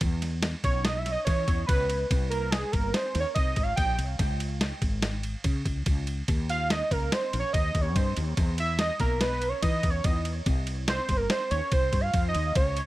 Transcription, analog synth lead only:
0, 0, Header, 1, 2, 480
1, 0, Start_track
1, 0, Tempo, 418118
1, 15, Time_signature, 5, 2, 24, 8
1, 14763, End_track
2, 0, Start_track
2, 0, Title_t, "Analog synth lead"
2, 0, Program_c, 0, 81
2, 734, Note_on_c, 0, 73, 88
2, 965, Note_on_c, 0, 75, 86
2, 983, Note_off_c, 0, 73, 0
2, 1123, Note_on_c, 0, 76, 82
2, 1141, Note_off_c, 0, 75, 0
2, 1274, Note_off_c, 0, 76, 0
2, 1281, Note_on_c, 0, 75, 90
2, 1428, Note_off_c, 0, 75, 0
2, 1435, Note_on_c, 0, 73, 98
2, 1891, Note_off_c, 0, 73, 0
2, 1913, Note_on_c, 0, 71, 99
2, 2370, Note_off_c, 0, 71, 0
2, 2641, Note_on_c, 0, 70, 88
2, 2881, Note_on_c, 0, 68, 91
2, 2899, Note_off_c, 0, 70, 0
2, 3121, Note_on_c, 0, 70, 96
2, 3138, Note_off_c, 0, 68, 0
2, 3366, Note_on_c, 0, 72, 95
2, 3383, Note_off_c, 0, 70, 0
2, 3670, Note_off_c, 0, 72, 0
2, 3677, Note_on_c, 0, 73, 93
2, 3753, Note_off_c, 0, 73, 0
2, 3841, Note_on_c, 0, 75, 104
2, 4166, Note_on_c, 0, 77, 95
2, 4183, Note_off_c, 0, 75, 0
2, 4313, Note_off_c, 0, 77, 0
2, 4320, Note_on_c, 0, 79, 103
2, 4551, Note_off_c, 0, 79, 0
2, 7459, Note_on_c, 0, 77, 107
2, 7700, Note_on_c, 0, 75, 104
2, 7717, Note_off_c, 0, 77, 0
2, 7932, Note_on_c, 0, 70, 91
2, 7949, Note_off_c, 0, 75, 0
2, 8178, Note_on_c, 0, 72, 93
2, 8195, Note_off_c, 0, 70, 0
2, 8484, Note_off_c, 0, 72, 0
2, 8491, Note_on_c, 0, 73, 90
2, 8639, Note_off_c, 0, 73, 0
2, 8646, Note_on_c, 0, 75, 100
2, 8966, Note_on_c, 0, 73, 86
2, 8983, Note_off_c, 0, 75, 0
2, 9129, Note_on_c, 0, 72, 84
2, 9146, Note_off_c, 0, 73, 0
2, 9372, Note_off_c, 0, 72, 0
2, 9867, Note_on_c, 0, 76, 109
2, 10085, Note_off_c, 0, 76, 0
2, 10096, Note_on_c, 0, 75, 102
2, 10319, Note_off_c, 0, 75, 0
2, 10336, Note_on_c, 0, 70, 91
2, 10559, Note_off_c, 0, 70, 0
2, 10576, Note_on_c, 0, 71, 100
2, 10891, Note_on_c, 0, 73, 92
2, 10908, Note_off_c, 0, 71, 0
2, 11041, Note_off_c, 0, 73, 0
2, 11047, Note_on_c, 0, 75, 98
2, 11362, Note_on_c, 0, 73, 89
2, 11379, Note_off_c, 0, 75, 0
2, 11529, Note_on_c, 0, 75, 92
2, 11546, Note_off_c, 0, 73, 0
2, 11772, Note_off_c, 0, 75, 0
2, 12500, Note_on_c, 0, 72, 90
2, 12819, Note_on_c, 0, 70, 84
2, 12836, Note_off_c, 0, 72, 0
2, 12973, Note_off_c, 0, 70, 0
2, 12980, Note_on_c, 0, 72, 86
2, 13201, Note_off_c, 0, 72, 0
2, 13212, Note_on_c, 0, 73, 87
2, 13437, Note_off_c, 0, 73, 0
2, 13467, Note_on_c, 0, 72, 93
2, 13786, Note_on_c, 0, 77, 93
2, 13803, Note_off_c, 0, 72, 0
2, 14096, Note_off_c, 0, 77, 0
2, 14103, Note_on_c, 0, 75, 87
2, 14398, Note_off_c, 0, 75, 0
2, 14423, Note_on_c, 0, 73, 105
2, 14763, Note_off_c, 0, 73, 0
2, 14763, End_track
0, 0, End_of_file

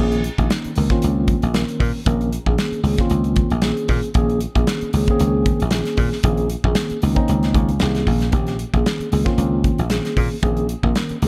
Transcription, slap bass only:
0, 0, Header, 1, 3, 480
1, 0, Start_track
1, 0, Key_signature, -5, "minor"
1, 0, Tempo, 522648
1, 1904, Time_signature, 4, 2, 24, 8
1, 10357, End_track
2, 0, Start_track
2, 0, Title_t, "Slap bass"
2, 0, Program_c, 0, 36
2, 0, Note_on_c, 0, 34, 86
2, 263, Note_off_c, 0, 34, 0
2, 353, Note_on_c, 0, 34, 87
2, 438, Note_off_c, 0, 34, 0
2, 709, Note_on_c, 0, 37, 74
2, 807, Note_off_c, 0, 37, 0
2, 955, Note_on_c, 0, 37, 84
2, 1230, Note_off_c, 0, 37, 0
2, 1313, Note_on_c, 0, 34, 74
2, 1494, Note_off_c, 0, 34, 0
2, 1651, Note_on_c, 0, 46, 89
2, 1754, Note_off_c, 0, 46, 0
2, 1898, Note_on_c, 0, 34, 80
2, 2178, Note_off_c, 0, 34, 0
2, 2261, Note_on_c, 0, 34, 90
2, 2348, Note_off_c, 0, 34, 0
2, 2602, Note_on_c, 0, 37, 80
2, 2707, Note_off_c, 0, 37, 0
2, 2852, Note_on_c, 0, 37, 87
2, 3133, Note_off_c, 0, 37, 0
2, 3225, Note_on_c, 0, 34, 73
2, 3407, Note_off_c, 0, 34, 0
2, 3570, Note_on_c, 0, 46, 90
2, 3671, Note_off_c, 0, 46, 0
2, 3807, Note_on_c, 0, 34, 85
2, 4090, Note_off_c, 0, 34, 0
2, 4181, Note_on_c, 0, 34, 97
2, 4266, Note_off_c, 0, 34, 0
2, 4532, Note_on_c, 0, 37, 79
2, 4632, Note_off_c, 0, 37, 0
2, 4777, Note_on_c, 0, 37, 90
2, 5056, Note_off_c, 0, 37, 0
2, 5158, Note_on_c, 0, 34, 74
2, 5335, Note_off_c, 0, 34, 0
2, 5486, Note_on_c, 0, 46, 85
2, 5588, Note_off_c, 0, 46, 0
2, 5732, Note_on_c, 0, 34, 89
2, 6012, Note_off_c, 0, 34, 0
2, 6101, Note_on_c, 0, 34, 86
2, 6186, Note_off_c, 0, 34, 0
2, 6456, Note_on_c, 0, 37, 81
2, 6554, Note_off_c, 0, 37, 0
2, 6697, Note_on_c, 0, 37, 85
2, 6878, Note_off_c, 0, 37, 0
2, 6927, Note_on_c, 0, 37, 73
2, 7148, Note_off_c, 0, 37, 0
2, 7183, Note_on_c, 0, 36, 78
2, 7397, Note_off_c, 0, 36, 0
2, 7413, Note_on_c, 0, 34, 81
2, 7632, Note_off_c, 0, 34, 0
2, 7646, Note_on_c, 0, 34, 85
2, 7930, Note_off_c, 0, 34, 0
2, 8023, Note_on_c, 0, 34, 86
2, 8108, Note_off_c, 0, 34, 0
2, 8381, Note_on_c, 0, 37, 79
2, 8479, Note_off_c, 0, 37, 0
2, 8612, Note_on_c, 0, 37, 87
2, 8896, Note_off_c, 0, 37, 0
2, 8991, Note_on_c, 0, 34, 76
2, 9173, Note_off_c, 0, 34, 0
2, 9340, Note_on_c, 0, 46, 90
2, 9440, Note_off_c, 0, 46, 0
2, 9576, Note_on_c, 0, 34, 85
2, 9860, Note_off_c, 0, 34, 0
2, 9950, Note_on_c, 0, 34, 92
2, 10036, Note_off_c, 0, 34, 0
2, 10306, Note_on_c, 0, 37, 84
2, 10357, Note_off_c, 0, 37, 0
2, 10357, End_track
3, 0, Start_track
3, 0, Title_t, "Muted slap bass strokes"
3, 601, Note_on_c, 9, 29, 33
3, 692, Note_off_c, 9, 29, 0
3, 2497, Note_on_c, 9, 29, 35
3, 2589, Note_off_c, 9, 29, 0
3, 4430, Note_on_c, 9, 29, 37
3, 4522, Note_off_c, 9, 29, 0
3, 6346, Note_on_c, 9, 29, 35
3, 6438, Note_off_c, 9, 29, 0
3, 8262, Note_on_c, 9, 29, 35
3, 8354, Note_off_c, 9, 29, 0
3, 10198, Note_on_c, 9, 29, 35
3, 10290, Note_off_c, 9, 29, 0
3, 10357, End_track
0, 0, End_of_file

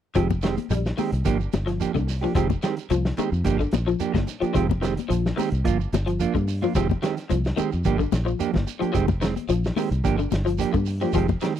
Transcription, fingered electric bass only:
0, 0, Header, 1, 3, 480
1, 0, Start_track
1, 0, Tempo, 549451
1, 137, Time_signature, 4, 2, 24, 8
1, 10133, End_track
2, 0, Start_track
2, 0, Title_t, "Fingered electric bass"
2, 0, Program_c, 0, 33
2, 138, Note_on_c, 0, 29, 83
2, 500, Note_off_c, 0, 29, 0
2, 614, Note_on_c, 0, 34, 79
2, 796, Note_off_c, 0, 34, 0
2, 981, Note_on_c, 0, 36, 69
2, 1068, Note_off_c, 0, 36, 0
2, 1099, Note_on_c, 0, 31, 77
2, 1280, Note_off_c, 0, 31, 0
2, 1343, Note_on_c, 0, 31, 84
2, 1617, Note_off_c, 0, 31, 0
2, 1704, Note_on_c, 0, 36, 72
2, 1971, Note_off_c, 0, 36, 0
2, 2053, Note_on_c, 0, 29, 79
2, 2236, Note_off_c, 0, 29, 0
2, 2540, Note_on_c, 0, 36, 77
2, 2720, Note_off_c, 0, 36, 0
2, 2900, Note_on_c, 0, 41, 77
2, 2987, Note_off_c, 0, 41, 0
2, 3013, Note_on_c, 0, 31, 92
2, 3196, Note_off_c, 0, 31, 0
2, 3262, Note_on_c, 0, 34, 89
2, 3442, Note_off_c, 0, 34, 0
2, 3618, Note_on_c, 0, 31, 69
2, 3706, Note_off_c, 0, 31, 0
2, 3978, Note_on_c, 0, 29, 94
2, 4340, Note_off_c, 0, 29, 0
2, 4457, Note_on_c, 0, 34, 78
2, 4638, Note_off_c, 0, 34, 0
2, 4824, Note_on_c, 0, 36, 72
2, 4910, Note_off_c, 0, 36, 0
2, 4937, Note_on_c, 0, 31, 87
2, 5118, Note_off_c, 0, 31, 0
2, 5178, Note_on_c, 0, 31, 82
2, 5454, Note_off_c, 0, 31, 0
2, 5545, Note_on_c, 0, 43, 73
2, 5811, Note_off_c, 0, 43, 0
2, 5899, Note_on_c, 0, 29, 81
2, 6079, Note_off_c, 0, 29, 0
2, 6389, Note_on_c, 0, 36, 80
2, 6565, Note_off_c, 0, 36, 0
2, 6757, Note_on_c, 0, 41, 74
2, 6837, Note_off_c, 0, 41, 0
2, 6861, Note_on_c, 0, 31, 90
2, 7040, Note_off_c, 0, 31, 0
2, 7101, Note_on_c, 0, 34, 89
2, 7280, Note_off_c, 0, 34, 0
2, 7464, Note_on_c, 0, 31, 75
2, 7549, Note_off_c, 0, 31, 0
2, 7818, Note_on_c, 0, 29, 89
2, 8178, Note_off_c, 0, 29, 0
2, 8292, Note_on_c, 0, 34, 81
2, 8474, Note_off_c, 0, 34, 0
2, 8658, Note_on_c, 0, 36, 75
2, 8745, Note_off_c, 0, 36, 0
2, 8780, Note_on_c, 0, 31, 86
2, 8959, Note_off_c, 0, 31, 0
2, 9017, Note_on_c, 0, 31, 83
2, 9292, Note_off_c, 0, 31, 0
2, 9384, Note_on_c, 0, 43, 73
2, 9649, Note_off_c, 0, 43, 0
2, 9738, Note_on_c, 0, 29, 88
2, 9918, Note_off_c, 0, 29, 0
2, 10133, End_track
3, 0, Start_track
3, 0, Title_t, "Muted fingered electric bass strokes"
3, 2778, Note_on_c, 9, 29, 31
3, 2865, Note_off_c, 9, 29, 0
3, 3862, Note_on_c, 9, 29, 33
3, 3949, Note_off_c, 9, 29, 0
3, 6634, Note_on_c, 9, 29, 31
3, 6721, Note_off_c, 9, 29, 0
3, 7703, Note_on_c, 9, 29, 31
3, 7791, Note_off_c, 9, 29, 0
3, 10133, End_track
0, 0, End_of_file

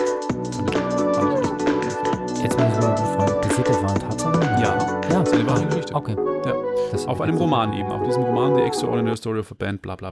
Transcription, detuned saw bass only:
0, 0, Header, 1, 2, 480
1, 0, Start_track
1, 0, Tempo, 458015
1, 310, Time_signature, 4, 2, 24, 8
1, 9577, End_track
2, 0, Start_track
2, 0, Title_t, "Detuned saw bass"
2, 0, Program_c, 0, 39
2, 309, Note_on_c, 0, 35, 102
2, 678, Note_off_c, 0, 35, 0
2, 709, Note_on_c, 0, 35, 102
2, 1029, Note_on_c, 0, 30, 95
2, 1045, Note_off_c, 0, 35, 0
2, 1638, Note_off_c, 0, 30, 0
2, 1670, Note_on_c, 0, 35, 91
2, 1871, Note_off_c, 0, 35, 0
2, 1909, Note_on_c, 0, 30, 93
2, 1980, Note_off_c, 0, 30, 0
2, 2230, Note_on_c, 0, 35, 98
2, 2599, Note_off_c, 0, 35, 0
2, 2630, Note_on_c, 0, 35, 104
2, 2949, Note_on_c, 0, 30, 94
2, 2965, Note_off_c, 0, 35, 0
2, 3654, Note_off_c, 0, 30, 0
2, 4149, Note_on_c, 0, 35, 100
2, 4518, Note_off_c, 0, 35, 0
2, 4549, Note_on_c, 0, 35, 102
2, 4869, Note_on_c, 0, 30, 97
2, 4885, Note_off_c, 0, 35, 0
2, 5478, Note_off_c, 0, 30, 0
2, 5749, Note_on_c, 0, 38, 90
2, 6054, Note_off_c, 0, 38, 0
2, 6069, Note_on_c, 0, 32, 84
2, 9577, Note_off_c, 0, 32, 0
2, 9577, End_track
0, 0, End_of_file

